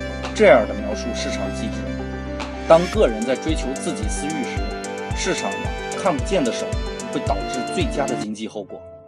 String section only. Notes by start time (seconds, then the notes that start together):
Already playing: C3 G3 D4
0.55 D5
3.48 A4
4.22 B4
7.27 D3
7.62 A3
7.71 E5
7.96 F4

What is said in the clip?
这样的描述市场机制：当个人在追求自己私欲时，市场的看不见的手会导致最佳的经济后果。